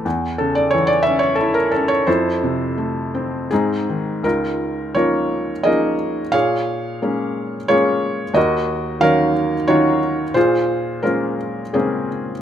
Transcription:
<<
  \new Staff \with { instrumentName = "Felt piano" } { \time 3/4 \key a \phrygian \tempo 4 = 87 r8 a'16 d''16 cis''16 d''16 e''16 cis''16 a'16 bes'16 a'16 cis''16 | <e' a' c''>2 <c' ees' aes'>4 | \key des \major <ees' f' bes'>4 <f' bes' des''>4 <aes' bes' ees''>4 | <aes' des'' f''>2 <f' aes' des''>4 |
<ges' bes' ees''>4 <bes' des'' f''>4 <f' ges' des''>4 | <f' aes' c''>4 <f' bes'>4 <c' des' aes'>4 | }
  \new Staff \with { instrumentName = "Felt piano" } { \time 3/4 \key a \phrygian e,8 cis8 e8 cis'8 e'8 cis'8 | f,8 c8 a8 c'8 aes,8 ees8 | \key des \major des,4 <f bes des' ees'>4 <f bes des' ees'>4 | bes,4 <aes bes des'>4 <aes bes des'>4 |
ees,4 <ees ges des' ees'>4 <ees ges des' ees'>4 | bes,4 <aes bes des' c''>4 <des aes bes c''>4 | }
>>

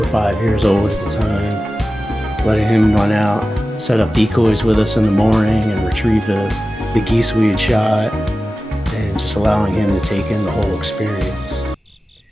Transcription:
<<
  \new Staff \with { instrumentName = "Analog synth lead" } { \time 4/4 \key gis \dorian \tempo 4 = 102 bis'4 cis''4 eis''4 g''4 | fis''2 r2 | cis''8 dis''16 eis''16 fis''4 gis''2 | dis''4 dis''2 r4 |
ais'8 bis'16 cis''4 eis''16 cis''8. dis''8. cis''8 | }
  \new Staff \with { instrumentName = "Grand piano" } { \time 4/4 \key gis \dorian << { r1 | r2 r8 dis''8 fis''16 gis''16 b''8 | r1 | r1 |
r1 | } \\ { <ais cis' eis' gis'>16 r8 <ais cis' eis' gis'>8 r8 <ais cis' eis' gis'>8. r4 <ais cis' eis' gis'>16 r16 | <b dis' fis' gis'>16 r8 <b dis' fis' gis'>8 r8 <b dis' fis' b'>8. r4 <b dis' fis' gis'>16 r16 | <cis' dis' fis' ais'>16 r8 <cis' dis' fis' ais'>8 r8 <cis' dis' fis' ais'>8. r4 <cis' dis' fis' ais'>16 r16 | <cis' dis' fis' ais'>16 r8 <cis' dis' fis' ais'>8 r8 <bis cis' dis' fis' ais'>8. r4 <cis' dis' fis' ais'>16 r16 |
<cis' eis' gis' ais'>16 r8 <cis' eis' gis' ais'>8 r8 <cis' eis' g' gis' ais'>8. r4 <cis' eis' gis' ais'>16 r16 | } >> }
  \new Staff \with { instrumentName = "Clean electric guitar" } { \time 4/4 \key gis \dorian dis'16 r8 cis'16 r16 cis'16 r16 dis'16 dis'16 r8 cis'16 cis'16 r8 dis'16 | cis'16 r8 dis'16 r16 cis'16 r16 dis'16 dis'16 r8 cis'16 cis'16 r8 dis'16 | gis16 r8 cis'16 r16 cis'16 r16 dis'16 dis'16 r8 cis'16 cis'16 r8 dis'16 | gis16 r8 cis'16 r16 cis'16 r16 dis'16 dis'16 r8 cis'16 cis'16 r8 dis'16 |
dis'16 r8 cis'16 r16 cis'16 r16 dis'16 dis'16 r8 cis'16 cis'16 r8 dis'16 | }
  \new Staff \with { instrumentName = "String machine" } { \clef bass \time 4/4 \key gis \dorian << { eis'1 | fis'1~ | fis'1~ | fis'1 |
eis'1 | } \\ { <cis gis>1 | <dis b>1 | <cis ais>1~ | <cis ais>1 |
<cis gis>1 | } >> }
  \new Staff \with { instrumentName = "Fingered electric bass" } { \clef bass \time 4/4 \key gis \dorian dis,8. cis,16 r16 dis,16 r16 dis,16 dis,8 r8 b,,8 bis,,8 | cis,8 r16 cis,16 cis8 r16 gis,16 cis8 r16 dis,16 r16 fis,16 fis,,16 g,,16 | gis,,8. fis,,16 r16 cis,16 r16 cis,16 cis,8 r8 gis,,8 g,,8 | gis,,8 r16 gis,,16 gis,8 r16 dis,16 gis,8 r16 cis,16 r16 dis,16 cis,16 d,16 |
dis,8. cis,16 r16 dis,16 r16 dis,16 dis,8 r8 b,,8 bis,,8 | }
  \new DrumStaff \with { instrumentName = "Drums" } \drummode { \time 4/4 <hh bd>8 hh16 hh16 <hc bd sn>8 hh16 hh16 <hh bd>8 hh16 hh16 <hc bd sn>8 hho16 hh16 | <hh bd>16 hh16 hh16 hh16 <hc bd sn>8 hh16 hh16 <hh bd>8 hh16 hh16 <hc bd sn>16 hh16 hho16 hh16 | <hh bd>8 hh16 hh16 <hc bd sn>16 hh16 hh16 hh16 <hh bd>16 hh16 hh16 hh16 <hc bd sn>16 hh16 hho16 hh16 | <hh bd>16 hh16 hh16 hh16 <hc bd sn>16 hh16 hh16 hh16 <hh bd>8 hh16 hh16 <hc bd sn>16 hh16 hho16 hh16 |
<hh bd>8 hh16 hh16 <hc bd sn>16 hh16 hh16 hh16 <hh bd>16 hh16 hh16 hh16 <hc bd sn>16 hh16 hho16 hh16 | }
>>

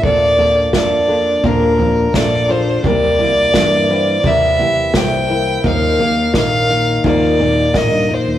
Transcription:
<<
  \new Staff \with { instrumentName = "Fiddle" } { \time 4/4 \key bes \lydian \tempo 4 = 86 d''4 d''4 bes'4 d''8 c''8 | d''2 e''4 g''4 | f''4 f''4 d''4 ees''8 c''8 | }
  \new Staff \with { instrumentName = "Steel-string acoustic guitar" } { \time 4/4 \key bes \lydian << { r8 bes4 d'8 f'4 d'8 f'8 | r8 bes4 c'8 e'4 c'8 e'8 | r8 bes4 ees'8 f'4 ees'8 f'8 | } \\ { <bes, d>4 d4. f,4. | c4 e4. c4. | ees,4 ees4. bes,4. | } >> }
  \new Staff \with { instrumentName = "Steel-string acoustic guitar" } { \time 4/4 \key bes \lydian <bes, d f bes d' a'>8 <f bes d' a'>8 <f bes d' a'>8 <f bes d' a'>8 <bes, d f bes d'>8 <f bes d'>8 <f bes d' a'>8 <f bes d' a'>8 | <c g bes e' bes'>8 <bes e' bes'>8 <g bes e' bes'>8 <bes e' bes'>8 <c g bes e' bes'>8 <bes e' bes'>8 <g bes e' bes'>8 <bes e' bes'>8 | <ees f bes ees' bes'>8 <bes ees' bes'>8 <f bes ees' bes'>8 <bes ees' bes'>8 <ees f bes ees' bes'>8 <bes ees' bes'>8 <f bes ees' bes'>8 <bes ees' bes'>8 | }
  \new Staff \with { instrumentName = "Fingered electric bass" } { \clef bass \time 4/4 \key bes \lydian bes,,4 f,4 bes,4 bes,,4 | c,4 g,4 c4 c,4 | ees,4 bes,,4 ees4 a,,16 g,16 f,16 ees,16 | }
  \new DrumStaff \with { instrumentName = "Drums" } \drummode { \time 4/4 <bd tomfh>8 tomfh8 <bd sn>4 <bd tomfh>8 tomfh8 <bd sn>4 | <bd tomfh>8 tomfh8 <bd sn>4 <bd tomfh>8 tomfh8 <bd sn>4 | <bd tomfh>8 tomfh8 <bd sn>4 <bd tomfh>8 tomfh8 <bd sn>4 | }
>>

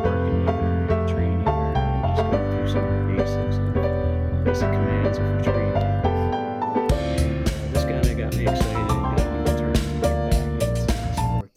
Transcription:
<<
  \new Staff \with { instrumentName = "Upright piano" } { \time 4/4 \key g \mixolydian \tempo 4 = 105 << { r2 r8 a''8 g''8 f''8 | r1 | r4. d''8 f''8 g''8 g''8 a''8 | r2. <g'' c'''>16 <b'' e'''>16 <a'' d'''>16 <g'' c'''>16~ |
<g'' c'''>16 r2 r16 d''8 f''8 a''8 | } \\ { <a g' b'>8 r16 <a g' f''>8 r16 <a g' e''>8. r16 <a g' f''>4 r16 <a g' f''>16 | <b g' d''>8 r16 <b g' d''>8 r16 <b g' d''>8. r16 <b g' cis'' d''>4 r16 <b g' b'>16 | <b g' e''>8 r16 <b g' d''>8 r16 <b g' c'' d''>8. r16 <b g' a'>4 r16 <b g' a'>16 | <c' f' d''>4~ <c' f' d''>16 r16 <c' f' d''>4 r16 <c' f' f''>4 r16 |
<bes f' d''>8 <bes f' d''>8. r16 <bes f' d''>4. r4 | } >> }
  \new Staff \with { instrumentName = "Upright piano" } { \clef bass \time 4/4 \key g \mixolydian c4. r2 r8 | <g, d>4. r2 r8 | <g, d>4. r2 r8 | a,4. r2 r8 |
d4. r2 r8 | }
  \new Staff \with { instrumentName = "Fingered electric bass" } { \clef bass \time 4/4 \key g \mixolydian f,8 f,8 f,8 f,8 f,8 d,8 c,8 f,,8 | g,,8 g,,8 g,,8 g,,8 g,,8 f,,8 e,,8 f,,8 | g,,8 g,,8 g,,8 g,,8 g,,8 f,,8 r4 | d,8 d,8 d,8 d,8 d,8 b,,8 a,,8 c,8 |
d,8 d,8 d,8 d,8 d,8 bes,,8 r8 bes,,8 | }
  \new DrumStaff \with { instrumentName = "Drums" } \drummode { \time 4/4 r4 r4 r4 r4 | r4 r4 r4 r4 | r4 r4 r4 r4 | <cymc bd>8 <hh tomfh>8 <hh bd sn>8 <hh tomfh>8 <hh bd>8 hh16 hh16 <hh bd sn>16 tomfh16 <hh tomfh>8 |
<hh bd>8 <hh tomfh>8 <hh bd sn>8 <hh tomfh>8 <hh bd>8 hh16 hh16 <hh bd sn>16 tomfh16 <hh tomfh>8 | }
>>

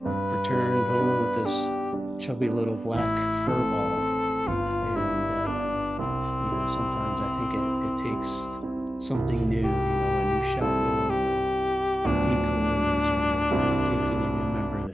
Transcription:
<<
  \new Staff \with { instrumentName = "Cor anglais" } { \time 6/8 \key c \major \tempo 4. = 41 b'4. g'8 r4 | e'8 a'4 f'8 e'8 d'8 | c'2~ c'8 r8 | r8 g'4 a'8 g'4 |
d'2. | }
  \new Staff \with { instrumentName = "Grand piano" } { \time 6/8 \key c \major g,8 <g d'>8 <b d'>8 <b d'>8 <g d'>8 <b d'>8 | a,,8 <e c'>8 c'8 g,,8 <g d'>8 <b d'>8 | c,8 <g e'>8 <c' e'>8 <c' e'>8 <g e'>8 <c' e'>8 | <c,, c,>4. <g c' e'>4. |
<d,, d, f b d'>4. <c,, c, g c' e'>4. | }
>>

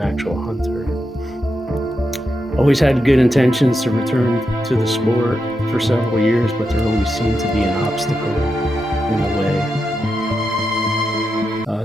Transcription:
<<
  \new Staff \with { instrumentName = "Violin section" } { \time 6/8 \key d \minor \tempo 4. = 72 r2. | r2. | r2. | r4. c''4. |
f''2. | g''4. f''4. | c'''2. | }
  \new Staff \with { instrumentName = "Grand piano" } { \time 6/8 \key d \minor r4 f''4. e''8~ | e''8 d''2~ d''8~ | d''8 <c' c''>2 <a a'>8~ | <a a'>8 c''2~ c''8 |
r4 <a a'>2 | a'2. | r8 d''2~ d''8 | }
  \new Staff \with { instrumentName = "Viola section" } { \time 6/8 \key d \minor <a f'>8 <a f'>8 <a f'>8 <a f'>8 <a f'>8 <a f'>8 | <a f'>8 <a f'>8 <a f'>8 <a f'>8 <a f'>8 <a f'>8 | <c' e'>8 <c' e'>8 <c' e'>8 <c' e'>8 <c' e'>8 <c' e'>8 | <c' e'>8 <c' e'>8 <c' e'>8 <c' e'>8 <c' e'>8 <c' e'>8 |
<a f'>2.~ | <a f'>2. | <a e'>2. | }
  \new Staff \with { instrumentName = "Cello section" } { \clef bass \time 6/8 \key d \minor d4. d4. | d4. d4. | a,4. a,4. | a,4. a,4. |
d2.~ | d2. | a,2. | }
  \new Staff \with { instrumentName = "Analog synth bass" } { \clef bass \time 6/8 \key d \minor d,8 d,8 d,8 d,8 d,8 d,8 | d,8 d,8 d,8 d,8 d,8 d,8 | a,8 a,8 a,8 a,8 a,8 a,8 | a,8 a,8 a,8 a,8 a,8 a,8 |
d,8 d,8 d,8 d,8 d8 d8 | d,8 d,8 d,8 d,8 d8 d8 | a,8 a,8 a,8 a,8 a8 a8 | }
>>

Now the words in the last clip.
actual hunter. always had good intentions to return to the sport for several years, but there always seemed to be an obstacle in the way. Uh,